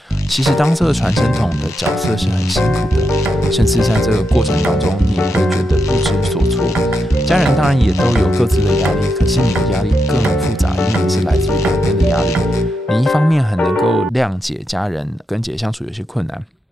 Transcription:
0.10 fingered electric bass G1, long guiro
0.29 high conga
0.46 upright piano D4 G4 A#4, high conga, short guiro
0.64 short guiro
0.81 fingered electric bass A#1, high conga, long guiro
1.16 fingered electric bass D2, upright piano D4 G4 C5, high conga, short guiro
1.33 short guiro
1.51 fingered electric bass D2, long guiro
1.69 high conga
1.86 upright piano D4 F#4 A4, high conga, short guiro
2.03 high conga, short guiro
2.20 fingered electric bass F#2, high conga, long guiro
2.55 fingered electric bass A1, upright piano D4 F#4 C5, marimba F#4, high conga, short guiro
2.74 short guiro
2.91 fingered electric bass G1, marimba G4, bombo low, long guiro
3.09 upright piano D4 G4 A#4, marimba G4, high conga
3.25 upright piano D4 G4 A#4, marimba A4, bombo rim, high conga, short guiro
3.42 high conga, short guiro
3.47 marimba G4
3.60 fingered electric bass A#1, marimba G4, bombo low, high conga, long guiro
3.78 upright piano D4 G4 C5, high conga
3.95 fingered electric bass A#1, upright piano D4 G4 C5, bombo rim, high conga, short guiro
3.99 marimba A#4
4.11 short guiro
4.29 fingered electric bass D2, marimba C5, bombo low, long guiro
4.48 upright piano D4 F#4 A4, marimba A4, high conga
4.65 upright piano D4 F#4 A4, marimba C5, bombo rim, high conga, short guiro
4.83 high conga, short guiro
4.99 fingered electric bass F#2, bombo low, high conga, long guiro
5.18 upright piano D4 F#4 A4
5.35 fingered electric bass F#2, upright piano D4 F#4 C5, marimba F#4, bombo rim, high conga, short guiro
5.52 bombo rim, short guiro
5.70 fingered electric bass G1, marimba G4, bombo low, long guiro
5.88 upright piano D4 G4 A#4, marimba G4, high conga
6.05 upright piano D4 G4 A#4, marimba A4, bombo rim, high conga, short guiro
6.22 high conga, short guiro
6.27 marimba G4
6.40 fingered electric bass A#1, marimba G4, bombo low, high conga, long guiro
6.58 upright piano D4 G4 A#4
6.75 fingered electric bass A#1, upright piano D4 G4 A#4, marimba A#4, bombo rim, high conga, short guiro
6.93 bombo rim, short guiro
7.10 fingered electric bass D2, marimba C5, bombo low, long guiro
7.28 upright piano D4 F#4 A4, marimba A4, high conga
7.46 upright piano D4 F#4 A4, marimba C5, bombo rim, high conga, short guiro
7.63 high conga, short guiro
7.81 fingered electric bass F#2, bombo low, high conga, long guiro
7.98 upright piano D4 F#4 C5, high conga
8.15 fingered electric bass F#2, upright piano D4 F#4 A4, marimba F#4, bombo low, bombo rim, high conga, short guiro
8.33 short guiro
8.50 fingered electric bass G1, marimba G4, bombo low, long guiro
8.68 upright piano D4 G4 A#4, marimba G4, high conga
8.84 upright piano D4 G4 C5, bombo rim, high conga, short guiro
9.02 marimba G4, short guiro
9.20 fingered electric bass A#1, marimba G4, bombo low, high conga, long guiro
9.37 upright piano D4 G4 A#4, high conga
9.55 fingered electric bass A#1, upright piano D4 G4 A#4, marimba A#4, bombo rim, high conga, short guiro
9.72 short guiro
9.90 fingered electric bass D2, marimba C5, bombo low, long guiro
10.08 upright piano D4 F#4 A4, marimba A4, high conga
10.25 upright piano D4 F#4 A4, marimba C5, bombo rim, high conga, short guiro
10.42 high conga, short guiro
10.60 fingered electric bass F#2, bombo low, high conga, long guiro
10.77 upright piano D4 F#4 A4
10.94 fingered electric bass F#2, upright piano D4 F#4 A4, marimba F#4, bombo rim, high conga, short guiro
11.14 short guiro
11.30 fingered electric bass G1, marimba G4, bombo low, long guiro
11.48 upright piano D4 G4 A#4, marimba G4, high conga
11.65 upright piano D4 G4 A#4, marimba A4, bombo rim, high conga, short guiro
11.83 marimba G4, high conga, short guiro
12.00 fingered electric bass A#1, marimba D5, bombo low, high conga, long guiro
12.17 upright piano D4 G4 A#4, marimba A#4
12.35 fingered electric bass A#1, upright piano D4 G4 A#4, marimba A4, bombo rim, high conga, short guiro
12.53 marimba G4, short guiro
12.88 upright piano D4 G4 C5
13.05 upright piano D4 G4 C5
13.58 upright piano D4 G4 A#4, marimba F#4 A4, clarinet F#4
13.75 upright piano D4 G4 A#4, marimba D4 G4, clarinet D4

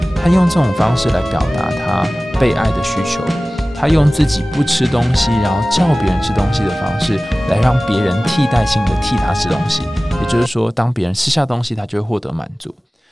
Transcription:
Already playing: fingered electric bass D2, tine electric piano G#3 D#4 G4 C5, string section D#5 D#6
0.01 kick, closed hi-hat, high conga
0.15 fingered electric bass C#2, tine electric piano G#3 C#4 F4 C5, harmonica F4 G#4 C5, string section C5 C6, kick, closed hi-hat, muted conga
0.33 closed hi-hat
0.47 tine electric piano G#3 C#4 F4 C5, closed hi-hat
0.64 closed hi-hat
0.78 fingered electric bass C#2, tine electric piano G#3 C#4 E4 A#4, string section C#5 C#6, harmonica E5, snare, high conga
0.86 tine electric piano B4
0.95 closed hi-hat
1.09 fingered electric bass B1, kick, closed hi-hat, low conga
1.26 closed hi-hat
1.40 fingered electric bass C2, tine electric piano A#3 D#4 G4 C5, string section D#5 D#6, harmonica D#5, kick, closed hi-hat, muted conga
1.58 muted fingered electric bass stroke, closed hi-hat
1.71 fingered electric bass A#1, closed hi-hat, muted conga
1.88 closed hi-hat
2.02 snare, high conga
2.20 closed hi-hat
2.33 fingered electric bass A#1, tine electric piano A#3 C#4 G#4 C#5, harmonica F#4 A#4 C#5, string section F5 F6, kick, closed hi-hat
2.50 closed hi-hat, high conga
2.65 kick, closed hi-hat, muted conga
2.83 closed hi-hat
2.96 tine electric piano A#3 C#4 G#4 A#4, closed hi-hat
3.13 closed hi-hat
3.27 snare, high conga
3.45 closed hi-hat
3.58 kick, closed hi-hat
3.75 closed hi-hat
3.89 fingered electric bass G#1, tine electric piano G#3 D#4 G4 C5, string section G5 G6, kick, closed hi-hat, muted conga, low conga
4.07 closed hi-hat
4.20 fingered electric bass G#1, kick, snare, closed hi-hat, muted conga
4.37 closed hi-hat
4.51 snare, high conga
4.69 snare
4.84 fingered electric bass D2, snare
5.00 snare, high conga
5.14 fingered electric bass C#2, tine electric piano G#3 C#4 F4 C5, string section F5 F6, harmonica F5 G5 A#5, kick, closed hi-hat, muted conga
5.32 closed hi-hat
5.44 tine electric piano G#3 C#4 F4 C5, closed hi-hat
5.62 closed hi-hat
5.75 fingered electric bass C#2, tine electric piano G#3 C#4 E4 B4, string section E5 E6, harmonica G#5, snare, high conga
5.94 closed hi-hat
6.07 fingered electric bass B1, kick, closed hi-hat, low conga
6.24 closed hi-hat
6.37 fingered electric bass C2, tine electric piano G3 C4 D#4 A#4, string section D#5 D#6, harmonica G5, kick, closed hi-hat, muted conga
6.56 closed hi-hat
6.69 muted fingered electric bass stroke, snare, closed hi-hat, muted conga
6.86 fingered electric bass A#1, closed hi-hat
7.00 harmonica D#5, snare, high conga
7.18 closed hi-hat
7.31 fingered electric bass A#1, tine electric piano G#3 A#3 C#4 A#4, string section C#5 C#6, kick, open hi-hat
7.48 closed hi-hat, high conga
7.63 harmonica F5, kick, closed hi-hat, muted conga
7.80 closed hi-hat
7.93 tine electric piano G#3 A#3 C#4 A#4, closed hi-hat
8.11 closed hi-hat
8.25 harmonica G#5, snare, high conga
8.43 closed hi-hat
8.56 fingered electric bass A#1, kick, closed hi-hat, muted conga
8.73 closed hi-hat
8.86 fingered electric bass G#1, tine electric piano G#3 C4 D#4 G#4, string section D#5 D#6, harmonica G#5, kick, closed hi-hat, muted conga, low conga
9.04 closed hi-hat
9.17 fingered electric bass G1, kick, closed hi-hat, muted conga
9.34 closed hi-hat
9.48 snare, high conga
9.66 closed hi-hat
9.80 fingered electric bass D2, closed hi-hat
9.96 kick, closed hi-hat, high conga
10.11 fingered electric bass C#2, tine electric piano F3 C4 C#4 G#4, harmonica C5, string section F5 F6, kick, closed hi-hat, muted conga
10.28 closed hi-hat
10.41 tine electric piano F3 C4 C#4 A#4, closed hi-hat

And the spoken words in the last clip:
他用这种方式来表达他。被爱的需求，他用自己不吃东西，然后叫别人吃东西的方式，来让别人替代性的替他吃东西。也就是说，当别人吃下东西，他就会获得满足。